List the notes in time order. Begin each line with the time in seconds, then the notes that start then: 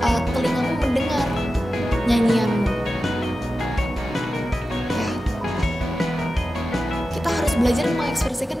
Already playing: E3 G#3 B3 E4
0.07 E2 C#5, kick, closed hi-hat
0.27 E3 G#3 B3 E4, kick, closed hi-hat
0.45 E3 G#3 B3 E4 B4, snare, closed hi-hat
0.63 D#4 A#4, snare, closed hi-hat
0.81 E2 G#4 D#5, kick, closed hi-hat
1.00 E3 G#3 B3 E4 C#5, snare, closed hi-hat
1.17 B1 E3 G#3 B3 E4 B4, snare, closed hi-hat
1.36 B3 E5, snare, closed hi-hat
1.54 F#2 G#2, kick, closed hi-hat
1.73 A#2 E3 G#3 B3 E4 G#4, snare, closed hi-hat
1.91 B1 B2 F#3 A#3 D#4 F#4 C#5, kick, closed hi-hat
2.10 D#3 F#3 A#3 B3 D#4, kick, snare, closed hi-hat
2.28 B2 D#3 F#3 B3 D#4 F#4 B4, snare, closed hi-hat
2.47 D#4 A#4, closed hi-hat
2.66 B1 F#4 D#5, kick, closed hi-hat
2.85 D#3 F#3 B3 D#4 C#5, closed hi-hat
3.03 F#2 D#3 F#3 B3 D#4 B4, snare, closed hi-hat
3.22 A#3 D#5, closed hi-hat
3.41 B1 B2, closed hi-hat
3.59 D#3 F#3 A#3 B3 D#4 G#4, closed hi-hat
3.77 B1 B2 C#5, kick, closed hi-hat
3.96 D#3 F#3 A#3 B3 D#4, kick, closed hi-hat
4.15 B2 D#3 F#3 B3 D#4 E4 B4, snare, closed hi-hat
4.24 F#4
4.33 D#4 A#4, snare, closed hi-hat
4.52 B1 E4 D#5, kick, closed hi-hat
4.62 F#4
4.70 D#3 F#3 B3 D#4 C#5, closed hi-hat
4.89 F#2 D#3 F#3 B3 D#4 B4, snare, closed hi-hat
5.08 A#3 D#5, closed hi-hat
5.26 G#2 B2, kick, snare, closed hi-hat
5.43 F#2 D#3 F#3 A#3 B3 D#4 G#4, snare
5.58 snare
5.62 E2 C#5, kick, crash
5.80 E3 G#3 B3 E4, kick, closed hi-hat
5.99 E3 G#3 B3 E4 B4, snare, closed hi-hat
6.18 D#4 A#4, snare, closed hi-hat
6.36 E2 G#4 D#5, kick, closed hi-hat
6.55 E3 G#3 B3 E4 C#5, closed hi-hat
6.72 B1 E3 G#3 B3 E4 B4, snare, closed hi-hat
6.91 B3 E5, closed hi-hat
7.11 E2, snare, closed hi-hat
7.29 E3 G#3 B3 E4 G#4, snare, closed hi-hat
7.47 E2 C#5, kick, closed hi-hat
7.65 E3 G#3 B3 E4, kick, snare, closed hi-hat
7.83 E3 G#3 B3 E4 B4, snare, closed hi-hat
8.02 D#4 A#4, snare, closed hi-hat
8.21 E2 G#4 D#5, kick, closed hi-hat